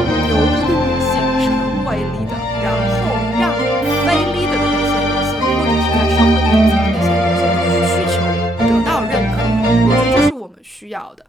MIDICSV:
0, 0, Header, 1, 6, 480
1, 0, Start_track
1, 0, Key_signature, -2, "major"
1, 0, Tempo, 543971
1, 556, Time_signature, 3, 2, 24, 8
1, 2476, Tempo, 521739
1, 5836, Tempo, 529568
1, 9332, End_track
2, 0, Start_track
2, 0, Title_t, "Violin section"
2, 0, Program_c, 0, 48
2, 76, Note_on_c, 0, 72, 43
2, 77, Note_off_c, 0, 72, 0
2, 77, Note_on_c, 0, 72, 44
2, 553, Note_off_c, 0, 72, 0
2, 563, Note_on_c, 0, 72, 38
2, 564, Note_off_c, 0, 72, 0
2, 564, Note_on_c, 0, 72, 43
2, 1805, Note_off_c, 0, 72, 0
2, 2010, Note_on_c, 0, 82, 41
2, 2227, Note_off_c, 0, 82, 0
2, 2243, Note_on_c, 0, 81, 39
2, 2468, Note_on_c, 0, 79, 42
2, 2475, Note_off_c, 0, 81, 0
2, 2712, Note_on_c, 0, 81, 41
2, 2713, Note_off_c, 0, 79, 0
2, 2946, Note_on_c, 0, 82, 41
2, 2950, Note_off_c, 0, 81, 0
2, 3019, Note_off_c, 0, 82, 0
2, 3194, Note_on_c, 0, 84, 49
2, 3267, Note_off_c, 0, 84, 0
2, 3440, Note_on_c, 0, 86, 51
2, 3677, Note_off_c, 0, 86, 0
2, 3682, Note_on_c, 0, 87, 47
2, 3756, Note_off_c, 0, 87, 0
2, 3922, Note_on_c, 0, 86, 47
2, 4624, Note_off_c, 0, 86, 0
2, 4869, Note_on_c, 0, 84, 59
2, 4942, Note_off_c, 0, 84, 0
2, 5100, Note_on_c, 0, 82, 61
2, 5329, Note_on_c, 0, 81, 59
2, 5341, Note_off_c, 0, 82, 0
2, 5403, Note_off_c, 0, 81, 0
2, 5576, Note_on_c, 0, 82, 64
2, 5649, Note_off_c, 0, 82, 0
2, 5818, Note_on_c, 0, 81, 52
2, 5891, Note_off_c, 0, 81, 0
2, 6061, Note_on_c, 0, 79, 52
2, 6133, Note_off_c, 0, 79, 0
2, 6306, Note_on_c, 0, 77, 51
2, 7503, Note_off_c, 0, 77, 0
2, 7766, Note_on_c, 0, 82, 46
2, 7992, Note_off_c, 0, 82, 0
2, 8004, Note_on_c, 0, 81, 48
2, 8248, Note_off_c, 0, 81, 0
2, 8251, Note_on_c, 0, 79, 49
2, 8489, Note_off_c, 0, 79, 0
2, 8489, Note_on_c, 0, 81, 49
2, 8722, Note_on_c, 0, 82, 52
2, 8725, Note_off_c, 0, 81, 0
2, 8954, Note_off_c, 0, 82, 0
2, 8955, Note_on_c, 0, 84, 54
2, 9188, Note_on_c, 0, 86, 66
2, 9189, Note_off_c, 0, 84, 0
2, 9261, Note_off_c, 0, 86, 0
2, 9332, End_track
3, 0, Start_track
3, 0, Title_t, "Violin section"
3, 0, Program_c, 1, 48
3, 64, Note_on_c, 1, 79, 49
3, 540, Note_off_c, 1, 79, 0
3, 554, Note_on_c, 1, 81, 43
3, 1825, Note_off_c, 1, 81, 0
3, 2009, Note_on_c, 1, 77, 32
3, 2921, Note_off_c, 1, 77, 0
3, 2967, Note_on_c, 1, 77, 41
3, 3435, Note_off_c, 1, 77, 0
3, 3436, Note_on_c, 1, 79, 35
3, 3911, Note_off_c, 1, 79, 0
3, 3922, Note_on_c, 1, 79, 46
3, 4859, Note_off_c, 1, 79, 0
3, 4875, Note_on_c, 1, 79, 48
3, 6281, Note_off_c, 1, 79, 0
3, 6321, Note_on_c, 1, 77, 45
3, 7273, Note_off_c, 1, 77, 0
3, 7291, Note_on_c, 1, 77, 43
3, 7585, Note_off_c, 1, 77, 0
3, 7776, Note_on_c, 1, 77, 37
3, 7849, Note_off_c, 1, 77, 0
3, 8010, Note_on_c, 1, 77, 33
3, 8083, Note_off_c, 1, 77, 0
3, 8244, Note_on_c, 1, 77, 40
3, 8317, Note_off_c, 1, 77, 0
3, 8486, Note_on_c, 1, 77, 36
3, 8558, Note_off_c, 1, 77, 0
3, 8718, Note_on_c, 1, 77, 44
3, 8791, Note_off_c, 1, 77, 0
3, 8954, Note_on_c, 1, 77, 45
3, 9026, Note_off_c, 1, 77, 0
3, 9193, Note_on_c, 1, 79, 47
3, 9265, Note_off_c, 1, 79, 0
3, 9332, End_track
4, 0, Start_track
4, 0, Title_t, "Viola section"
4, 0, Program_c, 2, 48
4, 65, Note_on_c, 2, 63, 49
4, 304, Note_off_c, 2, 63, 0
4, 305, Note_on_c, 2, 62, 47
4, 546, Note_off_c, 2, 62, 0
4, 546, Note_on_c, 2, 60, 49
4, 1763, Note_off_c, 2, 60, 0
4, 2006, Note_on_c, 2, 74, 39
4, 2007, Note_on_c, 2, 70, 36
4, 2920, Note_off_c, 2, 70, 0
4, 2920, Note_off_c, 2, 74, 0
4, 2956, Note_on_c, 2, 70, 39
4, 2958, Note_on_c, 2, 74, 41
4, 3426, Note_off_c, 2, 74, 0
4, 3429, Note_off_c, 2, 70, 0
4, 3437, Note_on_c, 2, 74, 38
4, 3439, Note_on_c, 2, 70, 39
4, 3911, Note_off_c, 2, 74, 0
4, 3912, Note_off_c, 2, 70, 0
4, 3924, Note_on_c, 2, 70, 46
4, 3926, Note_on_c, 2, 74, 48
4, 4860, Note_off_c, 2, 70, 0
4, 4861, Note_off_c, 2, 74, 0
4, 4878, Note_on_c, 2, 75, 45
4, 4880, Note_on_c, 2, 67, 50
4, 6282, Note_off_c, 2, 75, 0
4, 6284, Note_off_c, 2, 67, 0
4, 6320, Note_on_c, 2, 70, 42
4, 6325, Note_on_c, 2, 74, 47
4, 7272, Note_off_c, 2, 70, 0
4, 7275, Note_off_c, 2, 74, 0
4, 7293, Note_on_c, 2, 69, 42
4, 7298, Note_on_c, 2, 72, 40
4, 7592, Note_off_c, 2, 69, 0
4, 7595, Note_off_c, 2, 72, 0
4, 7774, Note_on_c, 2, 74, 39
4, 7775, Note_on_c, 2, 70, 38
4, 7847, Note_off_c, 2, 70, 0
4, 7847, Note_off_c, 2, 74, 0
4, 8010, Note_on_c, 2, 70, 35
4, 8012, Note_on_c, 2, 74, 37
4, 8083, Note_off_c, 2, 70, 0
4, 8084, Note_off_c, 2, 74, 0
4, 8254, Note_on_c, 2, 70, 41
4, 8255, Note_on_c, 2, 74, 41
4, 8327, Note_off_c, 2, 70, 0
4, 8328, Note_off_c, 2, 74, 0
4, 8484, Note_on_c, 2, 74, 43
4, 8485, Note_on_c, 2, 70, 43
4, 8557, Note_off_c, 2, 74, 0
4, 8558, Note_off_c, 2, 70, 0
4, 8724, Note_on_c, 2, 70, 41
4, 8724, Note_on_c, 2, 74, 40
4, 8797, Note_off_c, 2, 70, 0
4, 8797, Note_off_c, 2, 74, 0
4, 8958, Note_on_c, 2, 74, 40
4, 8962, Note_on_c, 2, 70, 37
4, 9030, Note_off_c, 2, 74, 0
4, 9035, Note_off_c, 2, 70, 0
4, 9194, Note_on_c, 2, 70, 47
4, 9194, Note_on_c, 2, 74, 44
4, 9266, Note_off_c, 2, 70, 0
4, 9267, Note_off_c, 2, 74, 0
4, 9332, End_track
5, 0, Start_track
5, 0, Title_t, "Cello section"
5, 0, Program_c, 3, 48
5, 77, Note_on_c, 3, 39, 53
5, 556, Note_on_c, 3, 41, 45
5, 557, Note_off_c, 3, 39, 0
5, 983, Note_off_c, 3, 41, 0
5, 1040, Note_on_c, 3, 48, 44
5, 1110, Note_off_c, 3, 48, 0
5, 1282, Note_on_c, 3, 45, 43
5, 1353, Note_off_c, 3, 45, 0
5, 1525, Note_on_c, 3, 43, 50
5, 1573, Note_off_c, 3, 43, 0
5, 1648, Note_on_c, 3, 41, 44
5, 1884, Note_off_c, 3, 41, 0
5, 1901, Note_on_c, 3, 45, 40
5, 1946, Note_off_c, 3, 45, 0
5, 2012, Note_on_c, 3, 58, 51
5, 2082, Note_off_c, 3, 58, 0
5, 2246, Note_on_c, 3, 57, 50
5, 2473, Note_off_c, 3, 57, 0
5, 2479, Note_on_c, 3, 55, 47
5, 2716, Note_on_c, 3, 57, 49
5, 2719, Note_off_c, 3, 55, 0
5, 2955, Note_on_c, 3, 58, 53
5, 2957, Note_off_c, 3, 57, 0
5, 3028, Note_off_c, 3, 58, 0
5, 3202, Note_on_c, 3, 60, 53
5, 3437, Note_off_c, 3, 60, 0
5, 3441, Note_on_c, 3, 62, 61
5, 3677, Note_off_c, 3, 62, 0
5, 3682, Note_on_c, 3, 63, 57
5, 3756, Note_off_c, 3, 63, 0
5, 3916, Note_on_c, 3, 62, 56
5, 4621, Note_off_c, 3, 62, 0
5, 4875, Note_on_c, 3, 60, 71
5, 5098, Note_off_c, 3, 60, 0
5, 5109, Note_on_c, 3, 58, 60
5, 5183, Note_off_c, 3, 58, 0
5, 5348, Note_on_c, 3, 57, 70
5, 5422, Note_off_c, 3, 57, 0
5, 5590, Note_on_c, 3, 58, 71
5, 5664, Note_off_c, 3, 58, 0
5, 5832, Note_on_c, 3, 57, 68
5, 6069, Note_off_c, 3, 57, 0
5, 6073, Note_on_c, 3, 55, 63
5, 6313, Note_off_c, 3, 55, 0
5, 6319, Note_on_c, 3, 53, 58
5, 7509, Note_off_c, 3, 53, 0
5, 7777, Note_on_c, 3, 58, 59
5, 7998, Note_off_c, 3, 58, 0
5, 8014, Note_on_c, 3, 57, 53
5, 8247, Note_off_c, 3, 57, 0
5, 8250, Note_on_c, 3, 55, 50
5, 8483, Note_off_c, 3, 55, 0
5, 8493, Note_on_c, 3, 57, 59
5, 8722, Note_off_c, 3, 57, 0
5, 8732, Note_on_c, 3, 58, 64
5, 8964, Note_off_c, 3, 58, 0
5, 8964, Note_on_c, 3, 60, 74
5, 9193, Note_off_c, 3, 60, 0
5, 9199, Note_on_c, 3, 62, 76
5, 9332, Note_off_c, 3, 62, 0
5, 9332, End_track
6, 0, Start_track
6, 0, Title_t, "Double bass section"
6, 0, Program_c, 4, 48
6, 78, Note_on_c, 4, 39, 55
6, 557, Note_off_c, 4, 39, 0
6, 558, Note_on_c, 4, 29, 48
6, 1801, Note_off_c, 4, 29, 0
6, 2010, Note_on_c, 4, 34, 39
6, 3404, Note_off_c, 4, 34, 0
6, 3433, Note_on_c, 4, 31, 46
6, 4846, Note_off_c, 4, 31, 0
6, 4875, Note_on_c, 4, 39, 55
6, 6281, Note_off_c, 4, 39, 0
6, 6313, Note_on_c, 4, 41, 48
6, 7269, Note_off_c, 4, 41, 0
6, 7288, Note_on_c, 4, 41, 45
6, 7584, Note_off_c, 4, 41, 0
6, 7769, Note_on_c, 4, 34, 44
6, 8193, Note_off_c, 4, 34, 0
6, 8246, Note_on_c, 4, 34, 46
6, 8667, Note_off_c, 4, 34, 0
6, 8723, Note_on_c, 4, 34, 56
6, 9139, Note_off_c, 4, 34, 0
6, 9202, Note_on_c, 4, 31, 61
6, 9332, Note_off_c, 4, 31, 0
6, 9332, End_track
0, 0, End_of_file